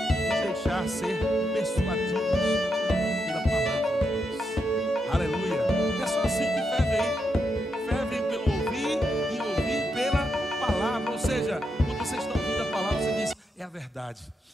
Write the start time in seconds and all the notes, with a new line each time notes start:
Already playing: F#5
0.00 D3 D4
0.08 A2 A3 C#4 E4 A4 E5, bodhran
0.20 bodhran
0.28 A3 C#4 E4 A4 D5, bodhran
0.37 C#4 E4 A4
0.42 B4
0.47 C#5, bodhran
0.54 C#4 E4 A4
0.64 A2 A3 C#4 E4 A4 B4, bodhran
0.85 A3 C#4 E4 A4, bodhran
0.93 C#4 E4 A4
1.03 A4, bodhran
1.10 C#4 E4 A4
1.20 A2 A3 C#4 E4 A4 C#5, bodhran
1.41 A3 C#4 E4 A4
1.48 C#4 E4 A4 C#5
1.59 B4
1.67 C#4 E4 A4
1.75 D2 A2 F#3 A3 D4 A4, bodhran
1.88 A4, bodhran
1.96 F#3 A3 D4 A4
2.04 A3 D4 A4
2.08 F#3
2.14 C#5, bodhran
2.24 F#3 A3 D4 A4
2.33 D2 A2 F#3 A3 D4 A4 D5, bodhran
2.53 F#3 A3 D4 A4, bodhran
2.62 F#3 A3 D4 A4
2.72 D5, bodhran
2.80 F#3 A3 D4 A4
2.89 D2 A2 F#3 A3 D4 A4 E5, bodhran
3.09 F#3 A3 D4 A4
3.18 F#3 A3 D4 A4
3.28 F#5
3.35 F#3 A3 D4 A4
3.44 A2 A3 C#4 E4 A4 E5, bodhran
3.56 bodhran
3.65 A3 C#4 E4 A4 D5
3.72 C#4 E4 A4
3.84 C#5, bodhran
3.92 C#4 E4 A4
4.00 A2 A3 C#4 E4 A4 B4, bodhran
4.20 A3 C#4 E4 A4, bodhran
4.30 C#4 E4 A4
4.40 A4, bodhran
4.47 C#4 E4 A4
4.56 A2 A3 C#4 E4 A4 C#5, bodhran
4.76 A3 C#4 E4 A4 C#5
4.85 C#4 E4 A4
4.96 B4, bodhran
5.03 C#4 E4 A4
5.11 D2 A2 F#3 A3 D4 A4, bodhran
5.32 F#3 A3 D4 A4, bodhran
5.42 F#3 A3 D4 A4
5.50 C#5, bodhran
5.59 F#3 A3 D4 A4
5.63 E5
5.68 D2 A2 F#3 A3 D4 A4 D5, bodhran
5.88 F#3 A3 D4 A4, bodhran
5.97 F#3 A3 D4 A4
6.03 E5, bodhran
6.08 D5
6.15 F#3 A3 D4 A4
6.24 D2 A2 F#3 A3 D4 A4 E5, bodhran
6.41 E5 F#5
6.45 F#3 A3 D4 A4
6.54 F#3 A3 D4 A4 G5
6.59 D5 E5 F#5
6.70 F#3 A3 D4 A4
6.78 A2 A3 C#4 E4 A4 E5, bodhran
6.90 bodhran
6.99 A3 C#4 E4 A4 D5, bodhran
7.08 C#4 E4 A4
7.17 C#5, bodhran
7.25 C#4 E4 A4
7.30 C#5
7.35 A2 A3 C#4 E4 A4 B4, bodhran
7.55 A3 C#4 E4 A4, bodhran
7.65 C#4 E4 A4
7.73 A4, bodhran
7.82 C#4 E4 A4
7.90 A2 A3 C#4 E4 A4 C#5, bodhran
8.11 A3 C#4 E4 A4
8.20 C#4 E4 A4
8.30 B4
8.37 C#4 E4 A4
8.45 D2 A2 D3 A3 D4 F#4 A4, bodhran
8.57 B4, bodhran
8.66 D3 A3 D4 F#4, bodhran
8.73 D3 A3 D4 F#4 A4
8.84 C#5, bodhran
8.91 D3 A3 D4 F#4
8.97 D2 E5
9.02 A2 D3 A3 D4 F#4 D5, bodhran
9.21 D3 A3 D4 F#4
9.32 D3 A3 D4 F#4
9.40 D5, bodhran
9.49 D3 A3 D4 F#4
9.56 D2 A2 D3 A3 D4 F#4 E5, bodhran
9.78 D3 A3 D4 F#4
9.86 D3 A3 D4 F#4
9.94 F#5
10.03 D3 A3 D4 F#4
10.12 D2 A2 D3 A3 D4 F#4 D5, bodhran
10.24 bodhran
10.33 D3 A3 D4 F#4, bodhran
10.41 D3 A3 D4 F#4
10.51 bodhran
10.59 D3 A3 D4 F#4
10.68 D2 A2 D3 A3 D4 F#4, bodhran
10.87 D3 A3 D4 F#4
10.97 D3 A3 D4 F#4
11.07 bodhran
11.14 D3 A3 D4 F#4
11.23 D2 A2 D3 A3 D4 F#4, bodhran
11.44 D3 A3 D4 F#4
11.54 D3 A3 D4 F#4
11.61 B4, bodhran
11.71 D3 A3 D4 F#4
11.79 D2 A2 D3 A3 D4 F#4 A4, bodhran
11.90 bodhran
11.99 D3 A3 D4 F#4, bodhran
12.08 D3 A3 D4 F#4
12.17 C#5, bodhran
12.26 D3 A3 D4 F#4
12.35 D2 A2 D3 A3 D4 F#4 D5, bodhran
12.55 D3 A3 D4 F#4, bodhran
12.64 D3 A3 D4 F#4
12.73 D5, bodhran
12.82 D3 A3 D4 F#4
12.90 D2 A2 D3 A3 D4 F#4 E5, bodhran
13.11 D3 A3 D4 F#4
13.20 D3 A3 D4 F#4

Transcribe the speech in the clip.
nos deixar ser persuadidos pela palavra de Deus. Aleluia. É só assim que fé vem. Fé vem pelo ouvir e ouvir pela palavra. Ou seja, quando você está ouvindo a palavra, você diz: é a verdade.